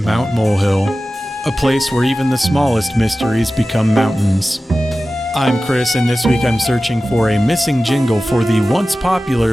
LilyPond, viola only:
\new Staff \with { instrumentName = "Viola" } { \time 3/4 \key f \minor \tempo 4 = 77 r4 c'4 c'4 | r4 c'4 c'4 | r4 c'4 bes4 | r4 e'8 f'8 g'4 | }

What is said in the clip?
Mount Molehill, a place where even the smallest mysteries become mountains. I'm Chris, and this week I'm searching for a missing jingle for the once popular